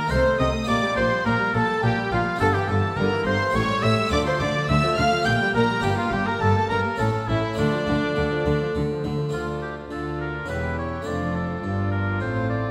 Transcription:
Already playing: A#3 A#4 A#5
0.07 C2 A3 C4 D#4 A4 C5 C6
0.11 C3 C5
0.25 A3
0.38 C2 C3 C4 D#5 D#6
0.53 A3
0.64 A#3 D4 G4 D5
0.68 A#1 A#2 D5 D6
0.82 G3
0.96 A#1 A#2 A#3 C5 C6
1.10 G3
1.25 A#1 A#2 A#3 A#4 A#5
1.39 G3
1.53 A#1 A#2 A#3 A4 A5
1.68 G3
1.82 A#1 A#2 A#3 G4 G5
1.97 G3
2.11 A#1 A#2 A#3 F4 F5
2.25 G3
2.36 D3 A#3 E4 G4
2.40 G1 G2 A4 A5
2.54 E3 G4 G5
2.68 G1 G2 D3 A4 A5
2.82 E3
2.97 G1 G2 D3 A#4 A#5
3.12 E3
3.25 G1 G2 D3 C5 C6
3.40 E3
3.50 A3 E4 G4
3.54 A1 A2 C#5 C#6
3.68 G3
3.83 A1 A2 A3 E5 E6
3.97 G3
4.07 A3 D4 F4
4.11 D2 D3 A3 D5 D6
4.25 F3 C5 C6
4.39 D2 D3 A3 D5 D6
4.53 F3
4.67 D2 D3 A3 E5 E6
4.82 F3
4.96 D2 D3 A3 F5 F6
5.11 F3
5.22 A#3 D4 G4 G6
5.26 A#1 A#2 A#3 G5
5.41 G3
5.54 A#1 A#2 A#3 A#4 A#5
5.70 G3
5.80 G1 G3 A#3 D4 G4 G5
5.84 G2 G4
5.97 A#3 F4 F5
6.12 G1 G2 G3 G4 G5
6.26 A#3 A#4 A#5
6.41 G1 G2 G3 A4 A5
6.56 A#3
6.69 G1 G2 G3 A#4 A#5
6.84 A#3
6.96 A1 A3 C#4 E4 A4 A5
7.00 A2
7.13 A3
7.28 A1 A2 C#4 E4 E5
7.43 A3
7.53 A3 D4 F4
7.57 D2 D3 A3 D4 D5
7.72 F3
7.87 D2 D3 A3
8.02 F3
8.16 D2 D3 A3
8.32 F3
8.46 D2 D3 A3
8.61 F3
8.75 D2 D3 A3
8.91 F3
9.04 D2 D3 A3
9.19 F3
9.29 A3 D4 F4
9.33 D2 D4 F4 A5
9.62 G4
9.91 D2 D3 D4 F4 A4 F5
10.21 A#4
10.46 E1 E2 C#4 E4 G4 B4 G5
10.79 C#5
11.02 A3 D4 F4
11.06 F1 F2 D5
11.35 A4
11.63 G1 G2 D4 F4
11.92 A#4
12.20 A1 A2 C4 C5 A5
12.49 D5

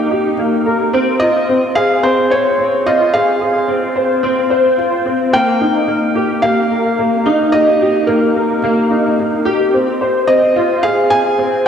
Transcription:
Already playing: A#3 D#4 G4 A#4 G5
0.11 G4
0.39 A#3
0.66 A#4
0.93 C4
1.20 F4 D#5
1.49 C4
1.75 G#4 F5
2.03 C4 C5
2.30 C5 C#5
2.58 C4
2.86 F4 D#5
3.14 G#4 F5
3.41 G#4
3.68 C4
3.96 C5
4.23 C4
4.50 C5
4.78 F4
5.06 C4
5.33 A#3 G5
5.61 D#4
5.87 A#3
6.15 G4
6.42 A#3 F5
6.71 A#4
6.99 A#3
7.26 D#4
7.52 G4 D#5
7.81 G4
8.07 A#3 A#4
8.36 A#4
8.64 A#3
8.91 D#4
9.19 A#3
9.45 G4
9.73 C4
10.01 C5
10.27 C4 D#5
10.56 F4
10.83 G#4 F5
11.10 G#4 G#5
11.38 C4

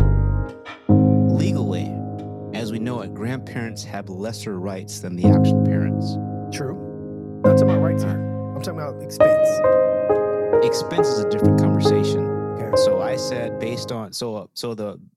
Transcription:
Already playing: G#3 C4 D#4 G#4 A#4 C5
0.00 G1
0.89 G#2 D#3 C4
5.24 G#2 D#3 C4
7.44 G#2 D#3 C4 C5
9.20 D#5
9.64 C5
10.09 G#4
10.53 A#4
10.98 G#4
11.42 G#2 D#3 C4
11.85 G#4
12.73 C5

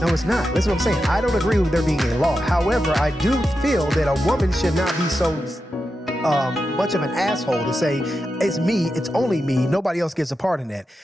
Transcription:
Already playing: D#3 F#3 B3 F#4
0.07 B3, kick, clap, closed hi-hat, shaker
0.21 B3, shaker
0.32 B1 F#4, open hi-hat
0.44 B3, closed hi-hat, high woodblock, shaker
0.56 B3 A#4, kick, closed hi-hat, shaker
0.68 C#2 B4, clap, shaker
0.80 C#2 B3 B4, open hi-hat
0.92 C#5, open hi-hat, shaker
1.04 kick, clap, closed hi-hat, shaker
1.16 shaker
1.28 B1, open hi-hat
1.41 closed hi-hat, high woodblock, shaker
1.51 G#3 B4, kick, closed hi-hat, shaker
1.64 D#4, shaker
1.76 B1 D#4, open hi-hat
1.88 closed hi-hat, shaker
2.00 D#4, kick, clap, closed hi-hat, shaker
2.12 D#4, shaker
2.24 B1 D#4, open hi-hat
2.36 D#4, closed hi-hat, high woodblock, shaker
2.48 D#4, kick, closed hi-hat, shaker
2.60 B1 B4, open hi-hat, shaker
2.72 B1 D#4, open hi-hat
2.84 F#4 C#5, closed hi-hat, shaker
2.96 kick, clap, closed hi-hat, shaker
3.09 shaker
3.20 B1 G#4, open hi-hat
3.32 closed hi-hat, high woodblock, shaker
3.44 C#3 E4 C#5, kick, closed hi-hat, shaker
3.56 C#4, shaker
3.68 C#2 C#4, open hi-hat
3.80 closed hi-hat, shaker
3.92 C#4, kick, clap, closed hi-hat, shaker
4.04 C#4, shaker
4.16 C#2, open hi-hat
4.28 C#4, closed hi-hat, high woodblock, shaker
4.39 C#4, kick, closed hi-hat, shaker
4.52 D#2 A#4, clap, shaker
4.64 D#2 C#4, open hi-hat
4.76 G#4, open hi-hat, shaker
4.88 clap, closed hi-hat, shaker
5.00 high woodblock, shaker
5.12 C#2, open hi-hat
5.25 closed hi-hat, high woodblock, shaker
5.36 B2 F#3 A#3 B3 D#4 B4 F#6
5.72 B2 A#3 D#4 C#5
6.08 B2 A#3 D#4 A#4
6.32 F#4
6.56 B2 A#3 D#4 G#4 B4
6.92 B2 D#4 A#4 B4
7.28 B2 A#3 B3 D#4 F#4 B4
7.52 D#4
7.64 B2 A#3 D#4 C#5
8.00 B2 A#3 D#4 A#4
8.48 B2 A#3 D#4 B4
8.84 B2 D#4 A#4 B4
9.20 B2 F#3 G#3 F#4 B4
9.56 B2 G#3 F#4 C#5

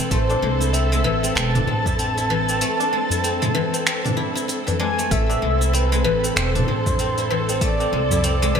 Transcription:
Already playing: E3 G#3 C4 D4 E4 A4
0.00 C4
0.10 A1 A3 C5, kick, open hi-hat, cabasa
0.29 D4, tabla na, cabasa
0.42 C2 G#3
0.60 E4, cabasa
0.73 C4 E5, open hi-hat, cabasa
0.92 G#3, cabasa
1.04 A1 E3
1.23 C4, open hi-hat, cabasa
1.35 E1 C4 A5, finger snap, open hi-hat, cabasa
1.55 D4, mid tom, open hi-hat, cabasa
1.67 A1 G#3
1.86 E4, kick, tabla na, tabla ge, cabasa
1.99 C4, open hi-hat, cabasa
2.17 E4, open hi-hat, tabla tin, cabasa
2.30 E3
2.49 C4, open hi-hat, tabla na, tabla tin, cabasa
2.61 A3, open hi-hat, cabasa
2.80 D4, open hi-hat, tabla na, tabla tin, cabasa
2.93 G#3
3.10 E4, open hi-hat, tabla tin, tabla ge, cabasa
3.24 C4, open hi-hat, cabasa
3.42 G#3, mid tom, open hi-hat, cabasa
3.55 E3
3.74 C4, open hi-hat, cabasa
3.86 C4, finger snap, open hi-hat, cabasa
4.04 D4, mid tom, open hi-hat, tabla tin, cabasa
4.17 E4, tabla na
4.35 E4, open hi-hat, cabasa
4.48 E4, open hi-hat, cabasa
4.67 E3, open hi-hat, tabla na, tabla tin, tabla ge, cabasa
4.79 G#3 G#5, tabla na
4.98 A3, open hi-hat, tabla na, cabasa
5.11 A1 A3 A4 E5, kick, open hi-hat, cabasa
5.29 C4, tabla na, cabasa
5.42 C2 G#3
5.61 E4, cabasa
5.73 C4 B4, open hi-hat, cabasa
5.92 G#3, cabasa
6.04 A1 E3
6.24 C4, open hi-hat, cabasa
6.36 E1 C4 C5, finger snap, open hi-hat, cabasa
6.55 D4, mid tom, open hi-hat, cabasa
6.68 A1 G#3
6.86 E4, kick, tabla na, tabla ge, cabasa
6.99 C4, open hi-hat, cabasa
7.17 E4, open hi-hat, tabla tin, cabasa
7.30 E3
7.49 C4, open hi-hat, tabla na, tabla tin, cabasa
7.61 A3 D5, kick, open hi-hat, cabasa
7.80 C4, tabla na, tabla tin, cabasa
7.92 C2 G#3
8.11 E4, tabla tin, tabla ge, cabasa
8.24 C4, open hi-hat, cabasa
8.42 G#3, cabasa
8.55 A1 E3

